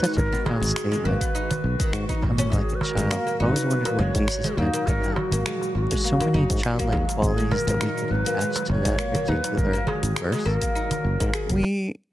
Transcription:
Already playing: ambient pad D#3 G#3 F#4, oud D#4, singing bowl F#4, native american-style wooden flute B4
0.03 closed hi-hat, darbuka ka, cabasa
0.15 fretless electric bass G#1, native american-style wooden flute A#4, kick, cabasa
0.32 oud B3, cabasa
0.45 oud G#3, native american-style wooden flute G#4, darbuka ka, darbuka tek, darbuka dum
0.61 fretless electric bass G#1, closed hi-hat, darbuka dum, cabasa
0.76 finger snap, cabasa
0.92 oud G#3, darbuka ka, cabasa
1.04 fretless electric bass G#1, oud A#3, native american-style wooden flute B4, darbuka tek
1.21 oud B3, kick, closed hi-hat, cabasa
1.35 oud D#4, cabasa
1.50 closed hi-hat, darbuka ka, darbuka dum, cabasa
1.64 fretless electric bass B1
1.80 oud D#3, kick, closed hi-hat, cabasa
1.93 fretless electric bass G#2, oud F#4, finger snap, cabasa
2.09 oud D#4, kick, closed hi-hat, cabasa
2.22 fretless electric bass G#1, kick, darbuka tek
2.38 oud C#4, closed hi-hat, darbuka ka, cabasa
2.52 fretless electric bass G#1, ambient pad A#2 F#3, oud G#3, native american-style wooden flute G#4, kick, cabasa
2.69 cabasa
2.75 native american-style wooden flute B4
2.81 native american-style wooden flute A#4, darbuka tek, darbuka dum
2.97 fretless electric bass G#1, oud G#3, closed hi-hat, darbuka dum, cabasa
3.10 oud A#3, finger snap, cabasa
3.27 oud A#3, cabasa
3.40 fretless electric bass G#1, oud D#4, native american-style wooden flute B4
3.56 closed hi-hat, cabasa
3.70 cabasa
3.85 oud A#3, closed hi-hat, darbuka tek, cabasa
3.99 fretless electric bass F#1, oud G#3, native american-style wooden flute C#5, darbuka ka
4.15 fretless electric bass G#2, kick, closed hi-hat, cabasa
4.28 finger snap, cabasa
4.44 oud G#3, closed hi-hat, darbuka dum, cabasa
4.57 fretless electric bass D#2, oud A#3, native american-style wooden flute D#4
4.74 oud A#3, closed hi-hat, darbuka ka, cabasa
4.87 fretless electric bass G#1, oud D#4, native american-style wooden flute A#4, kick, cabasa
5.04 cabasa
5.16 native american-style wooden flute F#4, darbuka ka, darbuka tek, darbuka dum
5.31 fretless electric bass G#1, oud A#3, closed hi-hat, darbuka dum, cabasa
5.46 oud G#3, finger snap, cabasa
5.61 darbuka ka, cabasa
5.75 fretless electric bass G#1, native american-style wooden flute F#4, darbuka tek
5.91 oud G#3, kick, closed hi-hat, cabasa
6.04 oud A#3, cabasa
6.20 oud A#3, closed hi-hat, darbuka ka, darbuka dum, cabasa
6.34 fretless electric bass F#1, oud D#4
6.50 fretless electric bass G#2, kick, closed hi-hat, cabasa
6.63 finger snap, cabasa
6.79 oud A#3, kick, closed hi-hat, cabasa
6.92 fretless electric bass D#2, oud G#3, kick, darbuka tek
7.09 closed hi-hat, darbuka ka, cabasa
7.22 fretless electric bass G#1, native american-style wooden flute G#4, kick, cabasa
7.38 oud G#3, cabasa
7.51 oud A#3, native american-style wooden flute A#4, darbuka tek, darbuka dum
7.67 fretless electric bass G#1, oud A#3, closed hi-hat, darbuka dum, cabasa
7.81 oud D#4, finger snap, cabasa
7.98 cabasa
8.11 fretless electric bass G#1, native american-style wooden flute B4
8.26 oud A#3, closed hi-hat, cabasa
8.39 oud G#3, cabasa
8.56 closed hi-hat, darbuka tek, cabasa
8.69 fretless electric bass F#1, native american-style wooden flute C#5, darbuka ka
8.85 fretless electric bass G#2, oud G#3, kick, closed hi-hat, cabasa
8.98 oud A#3, finger snap, cabasa
9.15 oud A#3, closed hi-hat, darbuka dum, cabasa
9.28 fretless electric bass D#2, oud D#4, native american-style wooden flute B4
9.44 closed hi-hat, darbuka ka, cabasa
9.57 fretless electric bass G#1, native american-style wooden flute A#4, kick, cabasa
9.73 oud A#3, cabasa
9.87 oud G#3, native american-style wooden flute G#4, darbuka ka, darbuka tek, darbuka dum
10.03 fretless electric bass G#1, closed hi-hat, darbuka dum, cabasa
10.16 finger snap, cabasa
10.32 oud G#3, darbuka ka, cabasa
10.45 fretless electric bass G#1, oud A#3, native american-style wooden flute A#4, darbuka tek
10.61 oud A#3, kick, closed hi-hat, cabasa
10.75 oud D#4, cabasa
10.91 closed hi-hat, darbuka ka, darbuka dum, cabasa
11.04 fretless electric bass F#1
11.20 fretless electric bass G#2, oud A#3, kick, closed hi-hat, cabasa
11.34 oud G#4, finger snap, cabasa
11.49 fretless electric bass F#1, kick, closed hi-hat, cabasa

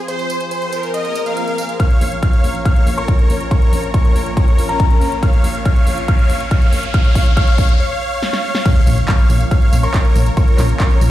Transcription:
Already playing: analog synth pad F3 C4 G#4 C5
0.08 supersaw synth C5, violin section C5, closed hi-hat, tambourine
0.19 closed hi-hat, tambourine
0.30 closed hi-hat, tambourine
0.40 closed hi-hat, tambourine
0.51 supersaw synth C5, closed hi-hat, tambourine
0.62 closed hi-hat, tambourine
0.73 violin section A#4, closed hi-hat, tambourine
0.83 closed hi-hat, tambourine
0.94 supersaw synth D#5, closed hi-hat, tambourine, swell
1.05 closed hi-hat, tambourine
1.15 closed hi-hat, tambourine
1.26 supersaw synth F5, closed hi-hat, tambourine
1.37 closed hi-hat, tambourine
1.48 closed hi-hat, tambourine
1.58 closed hi-hat, tambourine
1.69 closed hi-hat, tambourine
1.80 analog synth pad F3 A#3 C#4 A#4, supersaw synth C#5 F5, grand piano F6, kick, closed hi-hat, riser
1.91 closed hi-hat
2.01 fm bass A#1, open hi-hat
2.12 closed hi-hat
2.23 supersaw synth C#5 F5, grand piano F6, kick, closed hi-hat
2.33 closed hi-hat
2.44 fm bass A#1, open hi-hat
2.55 closed hi-hat
2.65 supersaw synth C#5 F5, grand piano F6, kick, closed hi-hat
2.76 closed hi-hat
2.87 fm bass A#1, open hi-hat
2.98 supersaw synth A#4 C#5, grand piano C#6, closed hi-hat
3.08 kick, closed hi-hat
3.19 closed hi-hat
3.30 fm bass A#1, open hi-hat
3.41 closed hi-hat
3.51 supersaw synth A#4 C#5, grand piano C#6, kick, closed hi-hat
3.62 closed hi-hat
3.72 fm bass A#1, open hi-hat
3.84 closed hi-hat
3.94 supersaw synth A#4 C#5, grand piano C#6, kick, closed hi-hat
4.05 closed hi-hat
4.15 fm bass A#1, open hi-hat
4.26 closed hi-hat
4.37 supersaw synth A#4 C#5, grand piano C#6, kick, closed hi-hat
4.48 closed hi-hat
4.58 fm bass A#1, open hi-hat
4.69 supersaw synth C#4 A#4, grand piano A#5, closed hi-hat
4.80 kick, closed hi-hat
4.91 closed hi-hat
5.01 fm bass A#1, open hi-hat
5.12 closed hi-hat
5.23 supersaw synth C#5 F5, analog synth pad C#5, grand piano F6, kick, closed hi-hat
5.33 closed hi-hat
5.44 fm bass A#1, open hi-hat
5.55 closed hi-hat
5.65 supersaw synth C#5 F5, grand piano F6, kick, closed hi-hat
5.76 closed hi-hat
5.87 fm bass A#1, open hi-hat
5.98 closed hi-hat
6.08 supersaw synth C#5 F5, grand piano F6, kick, closed hi-hat
6.19 closed hi-hat
6.30 fm bass A#1, open hi-hat
6.40 closed hi-hat
6.51 supersaw synth C#5 F5, grand piano F6, kick, closed hi-hat
6.62 closed hi-hat
6.73 fm bass A#1, open hi-hat
6.83 closed hi-hat
6.94 supersaw synth C#5 F5, grand piano F6, kick, closed hi-hat
7.05 closed hi-hat
7.15 fm bass A#1, kick, open hi-hat
7.26 closed hi-hat
7.37 supersaw synth C#5 F5, grand piano F6, kick, closed hi-hat
7.48 closed hi-hat
7.58 fm bass A#1, kick, open hi-hat
7.69 closed hi-hat
7.80 supersaw synth C#5 F5
8.01 supersaw synth C#5 F5
8.23 supersaw synth C#5 F5, snare
8.33 snare
8.44 supersaw synth C#5 F5
8.55 snare
8.65 analog synth pad C#3 F3 A#3 F4, supersaw synth C#5 F5, grand piano F6, kick, closed hi-hat, crash, tambourine, impact
8.76 closed hi-hat, tambourine
8.87 fm bass A#1, open hi-hat, tambourine
8.98 closed hi-hat, tambourine
9.08 supersaw synth C#5 F5, grand piano F6, kick, clap, closed hi-hat, tambourine
9.19 closed hi-hat, tambourine
9.30 fm bass A#1, open hi-hat, tambourine
9.41 closed hi-hat, tambourine
9.51 supersaw synth C#5 F5, grand piano F6, kick, closed hi-hat, tambourine
9.62 closed hi-hat, tambourine
9.73 fm bass A#1, open hi-hat, tambourine
9.83 supersaw synth A#4 C#5, grand piano C#6, closed hi-hat, tambourine
9.94 kick, clap, closed hi-hat, tambourine
10.05 closed hi-hat, tambourine
10.16 fm bass A#1, open hi-hat, tambourine
10.26 closed hi-hat, tambourine
10.37 supersaw synth A#4 C#5, grand piano C#6, kick, closed hi-hat, tambourine
10.48 closed hi-hat, tambourine
10.58 fm bass A#1, clap, open hi-hat, tambourine
10.69 closed hi-hat, tambourine
10.80 supersaw synth A#4 C#5, grand piano C#6, kick, clap, closed hi-hat, tambourine
10.91 closed hi-hat, tambourine
11.01 fm bass A#1, open hi-hat, tambourine

